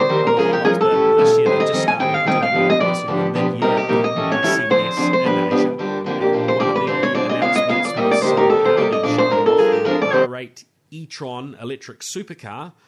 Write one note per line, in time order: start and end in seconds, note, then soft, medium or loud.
0.00 0.26 C5 medium
0.08 0.35 D#2 medium
0.08 0.19 D#3 medium
0.08 0.20 G3 loud
0.08 0.20 C4 medium
0.08 0.20 G4 medium
0.08 0.20 A#4 loud
0.08 0.20 C5 loud
0.27 0.38 A#4 medium
0.35 0.62 F2 medium
0.35 0.55 F3 medium
0.35 0.55 G#3 medium
0.35 0.55 C#4 medium
0.35 0.55 F4 medium
0.35 0.52 G#4 medium
0.35 0.55 A#4 medium
0.53 0.64 G4 loud
0.63 0.89 G2 medium
0.63 0.74 F3 medium
0.63 0.74 G#3 medium
0.63 0.74 C#4 medium
0.63 0.74 F4 medium
0.63 0.70 G#4 medium
0.63 0.74 A#4 medium
0.81 1.30 A4 medium
0.90 1.16 A2 medium
0.90 1.10 C#3 medium
0.90 1.09 E3 medium
0.90 1.09 G3 medium
0.90 1.10 A3 medium
0.90 1.10 C#4 medium
0.90 1.10 E4 medium
0.90 1.10 G4 medium
0.90 1.10 A4 medium
1.17 1.43 B2 medium
1.17 1.28 C#3 medium
1.17 1.28 E3 medium
1.17 1.28 G3 medium
1.17 1.28 A3 medium
1.17 1.28 C#4 medium
1.17 1.28 E4 medium
1.17 1.29 G4 medium
1.17 1.28 A4 medium
1.44 1.70 G#2 medium
1.44 1.63 D#3 medium
1.44 1.64 G3 medium
1.44 1.64 C4 medium
1.44 1.64 D#4 medium
1.44 1.64 G#4 medium
1.44 1.59 C5 medium
1.60 1.85 D#5 loud
1.71 1.96 F2 medium
1.71 1.82 D#3 medium
1.71 1.82 G3 medium
1.71 1.83 C4 medium
1.71 1.83 D#4 medium
1.71 1.83 G#4 medium
1.88 1.93 G#5 medium
1.97 2.23 D#2 medium
1.97 2.17 D#3 medium
1.97 2.18 G3 medium
1.97 2.18 C4 medium
1.97 2.18 D#4 medium
1.97 2.18 G#4 medium
1.97 2.14 G5 medium
2.14 2.26 F5 medium
2.24 2.51 C2 medium
2.24 2.36 D#3 medium
2.24 2.36 G3 medium
2.24 2.36 C4 medium
2.24 2.37 D#4 loud
2.24 2.37 G#4 medium
2.24 2.42 G5 loud
2.42 2.67 F5 medium
2.52 2.79 G1 medium
2.52 2.72 D3 medium
2.52 2.72 F3 medium
2.52 2.72 B3 medium
2.52 2.72 D4 medium
2.52 2.73 G4 medium
2.70 2.80 D#5 loud
2.79 2.93 G#1 medium
2.79 2.91 D3 medium
2.79 2.91 F3 medium
2.79 2.91 B3 medium
2.79 2.91 D4 medium
2.79 2.91 G4 medium
2.79 3.06 D5 medium
3.06 3.32 G1 medium
3.06 3.26 D3 medium
3.06 3.26 F3 medium
3.06 3.26 B3 medium
3.06 3.26 D4 medium
3.06 3.26 G4 medium
3.33 3.59 B1 medium
3.33 3.45 D3 medium
3.33 3.45 F3 medium
3.33 3.45 B3 medium
3.33 3.45 D4 loud
3.33 3.45 G4 loud
3.59 3.86 C2 medium
3.59 3.80 C3 medium
3.59 3.80 G3 medium
3.59 3.80 A#3 medium
3.59 3.80 D#4 medium
3.59 3.80 G4 medium
3.59 3.77 A#4 medium
3.77 4.05 G4 loud
3.87 4.14 A#1 medium
3.87 3.99 C3 medium
3.87 3.99 G3 medium
3.87 3.99 A#3 medium
3.87 3.99 D#4 medium
3.87 3.99 G4 medium
4.04 4.29 D#5 medium
4.15 4.41 A1 medium
4.15 4.34 E3 medium
4.15 4.34 G3 medium
4.15 4.34 C#4 medium
4.15 4.34 E4 medium
4.15 4.35 A4 medium
4.32 4.70 C#5 loud
4.42 4.69 C#2 medium
4.42 4.53 E3 medium
4.42 4.53 G3 medium
4.42 4.53 C#4 medium
4.42 4.53 E4 medium
4.42 4.53 A4 loud
4.69 4.96 D2 medium
4.69 4.88 D3 medium
4.69 4.88 F3 medium
4.69 4.88 C4 medium
4.69 4.88 D4 medium
4.69 4.88 G#4 medium
4.69 5.12 C5 medium
4.97 5.22 F2 medium
4.97 5.07 D3 medium
4.97 5.07 F3 medium
4.97 5.07 C4 medium
4.97 5.07 D4 medium
4.97 5.07 G#4 medium
5.13 5.25 C5 medium
5.23 5.49 G2 medium
5.23 5.42 D3 medium
5.23 5.42 F3 medium
5.23 5.43 B3 medium
5.23 5.43 D4 medium
5.23 5.43 G4 medium
5.23 5.64 B4 medium
5.50 5.77 G#2 medium
5.50 5.61 D3 medium
5.50 5.61 F3 medium
5.50 5.61 B3 medium
5.50 5.61 D4 medium
5.50 5.61 G4 medium
5.78 6.04 G2 medium
5.78 5.97 D3 medium
5.78 5.97 F3 medium
5.78 5.97 A#3 medium
5.78 5.97 D4 medium
5.78 5.97 G4 medium
6.04 6.31 F2 medium
6.04 6.16 D3 medium
6.04 6.16 F3 medium
6.04 6.16 A#3 medium
6.04 6.16 D4 medium
6.04 6.16 G4 medium
6.21 6.33 A#3 soft
6.21 6.33 D4 soft
6.21 6.32 G4 medium
6.32 6.58 A#1 medium
6.32 6.51 D3 medium
6.32 6.51 F3 medium
6.32 6.51 A#3 medium
6.32 6.51 D4 medium
6.32 6.51 G4 medium
6.48 6.59 C5 medium
6.59 6.85 A1 medium
6.59 6.70 D3 medium
6.59 6.70 F3 medium
6.59 6.70 A#3 medium
6.59 6.70 D4 medium
6.59 6.70 G4 loud
6.59 6.74 D5 medium
6.75 6.87 B4 medium
6.86 7.12 G#1 medium
6.86 7.05 D3 medium
6.86 7.05 F3 medium
6.86 7.05 C4 medium
6.86 7.05 D4 medium
6.86 7.06 G#4 medium
6.86 7.01 C5 medium
7.03 7.14 C#5 loud
7.13 7.40 C2 medium
7.13 7.25 D3 medium
7.13 7.25 F3 medium
7.13 7.25 C4 medium
7.13 7.25 D4 medium
7.13 7.25 G#4 medium
7.13 7.29 D5 medium
7.29 7.42 C4 soft
7.29 7.41 D4 soft
7.29 7.41 G#4 medium
7.29 7.41 D#5 medium
7.41 7.67 C#2 medium
7.41 7.60 C#3 medium
7.41 7.60 G#3 medium
7.41 7.60 B3 medium
7.41 7.60 F4 medium
7.41 7.60 G#4 medium
7.41 7.55 F5 medium
7.56 7.67 D#5 medium
7.68 7.94 D#2 medium
7.68 7.77 C#3 medium
7.68 7.78 G#3 medium
7.68 7.78 B3 medium
7.68 7.78 F4 medium
7.68 7.78 G#4 medium
7.68 7.83 F5 medium
7.85 7.97 D5 medium
7.94 8.21 C2 medium
7.94 8.14 C3 medium
7.94 8.14 G3 medium
7.94 8.14 A#3 medium
7.94 8.14 D#4 medium
7.94 8.14 G4 medium
7.94 8.11 D#5 medium
8.11 8.21 D5 medium
8.22 8.48 D2 loud
8.22 8.32 C3 medium
8.22 8.32 G3 medium
8.22 8.32 A#3 medium
8.22 8.32 D#4 medium
8.22 8.32 G4 medium
8.22 8.37 C5 medium
8.37 8.49 A#3 soft
8.37 8.49 D#4 medium
8.37 8.49 G4 medium
8.37 8.49 A#4 medium
8.49 8.75 D#2 medium
8.49 8.68 C3 medium
8.49 8.68 G3 medium
8.49 8.68 A#3 medium
8.49 8.68 D#4 medium
8.49 8.68 G4 medium
8.49 8.64 A4 medium
8.65 8.77 C5 medium
8.75 9.02 G2 medium
8.75 8.86 C3 medium
8.75 8.86 G3 medium
8.75 8.86 A#3 medium
8.75 8.86 D#4 loud
8.75 8.86 G4 medium
8.75 8.92 D5 medium
8.92 9.03 D#5 medium
9.03 9.29 A#2 medium
9.03 9.22 F3 medium
9.03 9.22 G#3 medium
9.03 9.22 D4 medium
9.03 9.22 F4 medium
9.03 9.22 A#4 medium
9.03 9.18 D5 medium
9.18 9.30 C5 loud
9.30 9.56 G#2 medium
9.30 9.39 F3 medium
9.30 9.40 G#3 medium
9.30 9.40 D4 medium
9.30 9.40 F4 medium
9.30 9.40 A#4 medium
9.30 9.46 A#4 medium
9.46 9.58 D4 soft
9.46 9.58 F4 medium
9.46 9.58 A4 medium
9.46 9.58 A#4 soft
9.57 9.84 G2 medium
9.57 9.76 F3 medium
9.57 9.77 G#3 medium
9.57 9.77 D4 medium
9.57 9.77 F4 medium
9.57 9.72 G#4 medium
9.57 9.77 A#4 medium
9.72 9.85 G4 medium
9.84 10.11 F2 medium
9.84 9.94 F3 medium
9.84 9.94 G#3 medium
9.84 9.94 D4 medium
9.84 9.94 F4 medium
9.84 10.00 A#4 medium
9.84 9.95 A#4 medium
10.02 10.13 D5 medium
10.12 10.28 D#2 medium
10.12 10.28 D#3 medium
10.12 10.28 G3 medium
10.12 10.28 C4 medium
10.12 10.28 G4 medium
10.12 10.22 C5 medium
10.12 10.28 C5 medium